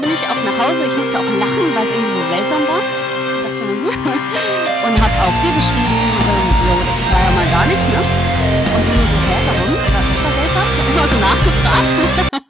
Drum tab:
CC |--------|--------|x------x|--------|
RD |--------|--------|-xxxxxx-|-xxxxxxx|
SD |--------|--------|----o---|----o---|
BD |--------|--------|o----o-o|-----o--|

CC |--------|
RD |xxxxxxxx|
SD |----o---|
BD |o----o--|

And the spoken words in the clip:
bin ich auch nach Hause. Ich musste auch lachen, weil es irgendwie so seltsam war. Dachte, na gut. Und hab auch dir geschrieben, ähm, jo, das war ja mal gar nichts, ne? Und du nur so, hä, warum? Wa- Was war seltsam? Immer so nachgefragt.